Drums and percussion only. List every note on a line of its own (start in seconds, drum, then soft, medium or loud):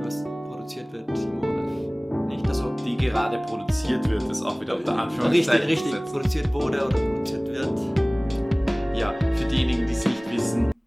2.44 kick loud
2.44 closed hi-hat medium
2.78 closed hi-hat medium
2.99 kick medium
3.15 closed hi-hat medium
3.48 closed hi-hat medium
3.69 kick medium
3.85 closed hi-hat medium
4.04 kick medium
4.04 closed hi-hat soft
4.20 closed hi-hat medium
4.50 closed hi-hat medium
4.86 closed hi-hat medium
5.21 closed hi-hat medium
5.54 closed hi-hat medium
5.92 closed hi-hat medium
6.23 kick loud
6.23 closed hi-hat medium
6.43 kick medium
6.43 closed hi-hat soft
6.61 closed hi-hat medium
6.80 closed hi-hat soft
6.91 kick medium
6.97 closed hi-hat medium
7.26 closed hi-hat medium
7.63 closed hi-hat medium
7.96 kick loud
7.96 closed hi-hat medium
8.30 closed hi-hat medium
8.51 kick medium
8.68 snare medium
8.68 closed hi-hat medium
9.00 closed hi-hat medium
9.21 kick medium
9.37 closed hi-hat medium
9.56 kick medium
9.56 closed hi-hat soft
9.73 closed hi-hat medium
10.01 closed hi-hat medium
10.06 snare loud
10.26 snare soft
10.38 closed hi-hat medium